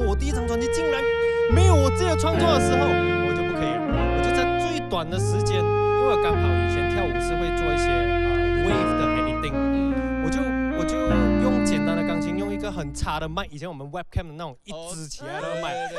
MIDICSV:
0, 0, Header, 1, 5, 480
1, 0, Start_track
1, 0, Key_signature, -5, "minor"
1, 0, Tempo, 1195219
1, 1567, Time_signature, 4, 2, 24, 8
1, 3968, Tempo, 1212121
1, 5399, End_track
2, 0, Start_track
2, 0, Title_t, "Alto saxophone"
2, 0, Program_c, 0, 65
2, 0, Note_on_c, 0, 67, 87
2, 57, Note_off_c, 0, 67, 0
2, 131, Note_on_c, 0, 70, 87
2, 606, Note_on_c, 0, 69, 78
2, 612, Note_off_c, 0, 70, 0
2, 943, Note_on_c, 0, 65, 84
2, 949, Note_off_c, 0, 69, 0
2, 1424, Note_on_c, 0, 63, 69
2, 1430, Note_off_c, 0, 65, 0
2, 1500, Note_on_c, 0, 65, 56
2, 1506, Note_off_c, 0, 63, 0
2, 1525, Note_on_c, 0, 63, 62
2, 1531, Note_off_c, 0, 65, 0
2, 1551, Note_on_c, 0, 61, 59
2, 1557, Note_off_c, 0, 63, 0
2, 1577, Note_on_c, 0, 63, 61
2, 1583, Note_off_c, 0, 61, 0
2, 1585, Note_off_c, 0, 63, 0
2, 1595, Note_on_c, 0, 65, 83
2, 1975, Note_off_c, 0, 65, 0
2, 2077, Note_on_c, 0, 68, 82
2, 2547, Note_on_c, 0, 65, 79
2, 2553, Note_off_c, 0, 68, 0
2, 2855, Note_off_c, 0, 65, 0
2, 2868, Note_on_c, 0, 65, 82
2, 3500, Note_on_c, 0, 63, 79
2, 3506, Note_off_c, 0, 65, 0
2, 3780, Note_off_c, 0, 63, 0
2, 3825, Note_on_c, 0, 61, 61
2, 3981, Note_on_c, 0, 60, 65
2, 3987, Note_off_c, 0, 61, 0
2, 4298, Note_on_c, 0, 63, 64
2, 4304, Note_off_c, 0, 60, 0
2, 4469, Note_on_c, 0, 62, 64
2, 4475, Note_off_c, 0, 63, 0
2, 5264, Note_off_c, 0, 62, 0
2, 5399, End_track
3, 0, Start_track
3, 0, Title_t, "Hollow-body jazz guitar"
3, 0, Program_c, 1, 26
3, 0, Note_on_c, 1, 53, 37
3, 0, Note_on_c, 1, 58, 40
3, 0, Note_on_c, 1, 63, 42
3, 602, Note_off_c, 1, 53, 0
3, 613, Note_off_c, 1, 58, 0
3, 623, Note_off_c, 1, 63, 0
3, 935, Note_on_c, 1, 51, 44
3, 945, Note_on_c, 1, 57, 47
3, 954, Note_on_c, 1, 61, 55
3, 1558, Note_off_c, 1, 51, 0
3, 1560, Note_on_c, 1, 58, 43
3, 1573, Note_off_c, 1, 57, 0
3, 1575, Note_off_c, 1, 61, 0
3, 1579, Note_on_c, 1, 61, 45
3, 1593, Note_on_c, 1, 68, 46
3, 1607, Note_on_c, 1, 72, 50
3, 3480, Note_off_c, 1, 58, 0
3, 3489, Note_off_c, 1, 61, 0
3, 3490, Note_off_c, 1, 68, 0
3, 3491, Note_on_c, 1, 58, 47
3, 3494, Note_off_c, 1, 72, 0
3, 3494, Note_on_c, 1, 68, 49
3, 3499, Note_on_c, 1, 72, 48
3, 4444, Note_off_c, 1, 58, 0
3, 4446, Note_off_c, 1, 68, 0
3, 4448, Note_off_c, 1, 72, 0
3, 4450, Note_on_c, 1, 62, 42
3, 4452, Note_on_c, 1, 56, 41
3, 4455, Note_on_c, 1, 65, 44
3, 5399, Note_off_c, 1, 56, 0
3, 5399, Note_off_c, 1, 62, 0
3, 5399, Note_off_c, 1, 65, 0
3, 5399, End_track
4, 0, Start_track
4, 0, Title_t, "Upright bass"
4, 0, Program_c, 2, 32
4, 0, Note_on_c, 2, 36, 67
4, 113, Note_off_c, 2, 36, 0
4, 131, Note_on_c, 2, 39, 59
4, 593, Note_off_c, 2, 39, 0
4, 607, Note_on_c, 2, 41, 70
4, 1397, Note_off_c, 2, 41, 0
4, 1570, Note_on_c, 2, 34, 73
4, 2031, Note_off_c, 2, 34, 0
4, 2052, Note_on_c, 2, 32, 63
4, 2511, Note_off_c, 2, 32, 0
4, 2530, Note_on_c, 2, 29, 72
4, 3470, Note_off_c, 2, 29, 0
4, 3490, Note_on_c, 2, 34, 67
4, 4428, Note_off_c, 2, 34, 0
4, 4437, Note_on_c, 2, 34, 66
4, 5386, Note_off_c, 2, 34, 0
4, 5399, End_track
5, 0, Start_track
5, 0, Title_t, "Muted upright bass strokes"
5, 1418, Note_on_c, 9, 29, 34
5, 1458, Note_off_c, 9, 29, 0
5, 5399, End_track
0, 0, End_of_file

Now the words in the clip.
我第一张专辑竟然没有我自己的创作的时候，嗯我就不可以啊。我就在最短的时间，因为我刚好以前跳舞是会做一些呃 wave 的 editing，、嗯嗯，我就我就用简单的钢琴，用一个很差的麦，以前我们 webcam 的那种一支起来的麦，